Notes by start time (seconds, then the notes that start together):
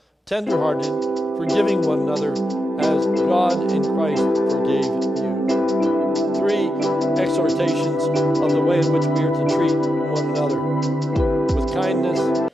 0.47 G3 C4 E4 A4, shaker
0.51 G4 B4
0.83 shaker
1.02 shaker
1.16 shaker
1.47 C4 E4 G4, shaker
1.53 B4
1.68 shaker
1.83 shaker
2.16 shaker
2.36 shaker
2.50 shaker
2.81 C4 E4 G4 B4, shaker
3.02 shaker
3.14 C4 E4, shaker
3.18 G4 B4
3.50 shaker
3.69 shaker
3.83 shaker
4.12 C4 E4, shaker
4.17 G4 B4
4.35 shaker
4.50 shaker
4.83 shaker
5.02 shaker
5.16 shaker
5.48 C4 E4 G4 B4, shaker
5.68 shaker
5.80 D3 C4 D4 E4 B4, shaker
5.85 G4 B4
6.16 shaker
6.34 shaker
6.49 shaker
6.80 D4 E4 G4, shaker
6.86 B4
7.01 shaker
7.16 shaker
7.49 shaker
7.68 shaker
7.83 shaker
8.14 D4 E4 G4 B4, shaker
8.35 shaker
8.46 D4 E4 G4, shaker
8.53 B4
8.83 shaker
9.02 shaker
9.16 shaker
9.46 D4 E4, shaker
9.50 G4 B4
9.69 shaker
9.83 shaker
10.16 shaker
10.35 shaker
10.50 shaker
10.83 shaker
11.02 shaker
11.13 G3 C4 E4, kick, shaker
11.17 G4 A4 B4
11.49 kick, shaker
11.68 shaker
11.82 shaker
12.13 C4 E4 G4, shaker
12.19 B4
12.35 shaker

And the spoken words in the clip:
tenderhearted, forgiving one another as God in Christ forgave you. Three exhortations of the way in which we are to treat one another with kindness,